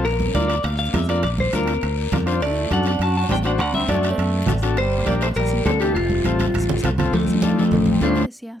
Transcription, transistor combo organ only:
\new Staff \with { instrumentName = "Transistor combo organ" } { \time 4/4 \key d \minor \tempo 4 = 203 r4 <d' f' bes'>8 r4. <d' f' bes'>8 <d' f' bes'>8 | r4 <d' f' bes'>8 r4. <d' f' bes'>8 <d' f' c''>8 | r4 <d' fis' a'>8 r4. <d' fis' c''>8 <d' fis' c''>8 | r4 <d' fis' a'>8 r4. <d' fis' a'>8 <d' fis' a'>8 |
r4 <d' g' bes'>8 r4. <d' g' c''>8 <d' g' a'>8 | r4 <c' f' a'>8 r4. <c' f' a'>8 <c' f' a'>8 | r4 <d' f' a'>8 r4. <d' f' c''>8 r8 | }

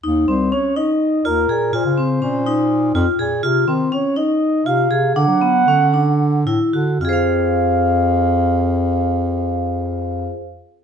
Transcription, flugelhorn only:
\new Staff \with { instrumentName = "Flugelhorn" } { \time 7/8 \key f \minor \tempo 4 = 119 r8 c''8 des''8 ees''4 bes'4 | c''2. r8 | r8 c''8 des''8 ees''4 f''4 | fis''2~ fis''8 r4 |
f''2.~ f''8~ | f''2.~ f''8 | }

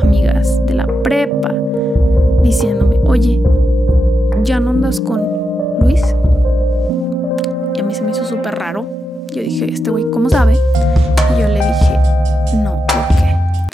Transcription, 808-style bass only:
\new Staff \with { instrumentName = "808-style bass" } { \clef bass \time 4/4 \key c \minor \tempo 4 = 70 bes,,4~ bes,,16 r4 bes,,8. bes,16 bes,,16 bes,,8 | bes,,8 bes,,4~ bes,,16 r4 bes,,8 bes,,8. | r1 | c,8. c,4 c,4. f,8. | }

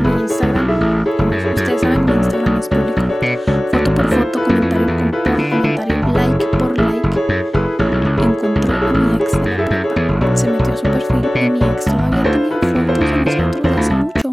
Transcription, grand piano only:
\new Staff \with { instrumentName = "Grand piano" } { \time 4/4 \key fis \minor \tempo 4 = 118 << { r1 | r1 | r2. <b' e''>16 <d'' g''>8 <e'' a''>16~ | <e'' a''>16 r2. r8. |
r1 | r2. <cis'' fis''>16 <e'' a''>8 <cis'' fis''>16~ | <cis'' fis''>16 r2 r8. <f'' b''>16 <e'' a''>8 <b' e''>16 | } \\ { <e' gis' a' b'>8 <e' gis' a' cis''>8 r16 <e' gis' a' e''>8 r16 <e' gis' a' cis''>8 r16 <e' gis' a' cis''>8 <e' gis' a' cis''>8 r16 | <d' fis' a' cis''>8 <d' fis' a' cis''>8 r16 <d' fis' a' cis''>8 r16 <d' fis' a' cis''>8 r16 <d' fis' a' cis''>8 <d' fis' a' cis''>8 r16 | <e' f' a' c''>8 <e' f' a' b'>8 r16 <e' f' a' b'>8 r16 <e' f' a' b'>8 r16 <e' f' a' b'>8 r8. | <e' gis' a' cis''>8 <e' gis' a' cis''>8 r16 <e' gis' a' e''>8 r16 <e' gis' a' cis''>8 r16 <e' gis' a' b'>8 <e' gis' a' cis''>8 r16 |
<e' gis' a' cis''>8 <e' gis' a' cis''>8 r16 <e' gis' a' cis''>8 r16 <e' gis' a' cis''>8 r16 <e' gis' a' e''>8 <e' gis' a' cis''>8 r16 | <d' fis' a' cis''>8 <d' fis' a' cis''>8 r16 <d' fis' a' cis''>8 r16 <d' fis' a' cis''>8 r16 <d' fis' a' cis''>8 r8. | <e' f' a' c''>8 <e' f' a' b'>8 r16 <e' f' a' c''>8 r16 <e' f' a' c''>8 r16 <e' f' a' c''>8 r8. | } >> }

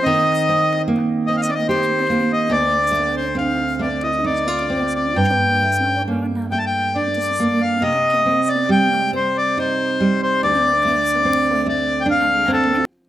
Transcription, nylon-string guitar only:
\new Staff \with { instrumentName = "Nylon-string guitar" } { \time 3/4 \key d \phrygian \tempo 4 = 70 ees8 c'8 bes8 c'8 g'8 bes8 | d,8 a8 c'8 a8 ees'16 f'16 c'8 | g,8 a8 bes8 a8 d'8 bes8 | c8 c'8 g8 c'8 ees'8 g8 |
d,8 a8 c'8 a8 d'8 c'8 | }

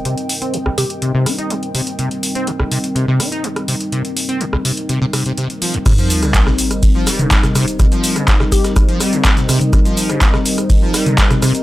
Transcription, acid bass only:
\new Staff \with { instrumentName = "Acid bass" } { \clef bass \time 4/4 \key c \minor \tempo 4 = 124 c16 r8 c'16 c16 c,16 c16 r16 c16 c16 ees'16 ees'16 f16 r16 c16 r16 | c16 r8 c'16 c16 c,16 c16 r16 c16 c16 ees'16 ees'16 f16 r16 c16 r16 | c16 r8 c'16 c16 c,16 c16 r16 c16 c16 c16 c16 c16 r16 f16 c,16 | c16 f8 des16 c'16 c16 r8. f16 g16 des16 c'16 c16 c16 r16 |
c16 f8 des16 c'16 c16 r8. f16 g16 des16 c'16 c16 c16 r16 | c16 f8 des16 c'16 c16 r8. f16 g16 des16 c'16 c16 c16 r16 | }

